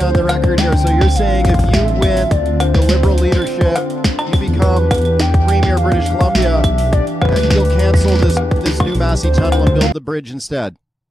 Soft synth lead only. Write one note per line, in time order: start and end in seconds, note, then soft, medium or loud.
0.00 0.59 C5 loud
0.58 1.17 G5 loud
1.16 1.75 F5 loud
1.74 2.33 E5 loud
2.31 2.62 D5 loud
2.60 4.33 C5 medium
4.62 5.21 B4 loud
5.20 5.79 G5 loud
5.77 6.36 F5 loud
6.35 6.92 E5 loud
6.93 7.06 D5 loud
7.22 8.91 B4 medium
9.23 9.83 C5 loud
9.81 9.92 F5 loud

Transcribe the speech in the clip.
on the record here. So you're saying if you win the Liberal leadership, you become Premier British Columbia, uh, you'll cancel this this new Massey Tunnel and build the bridge instead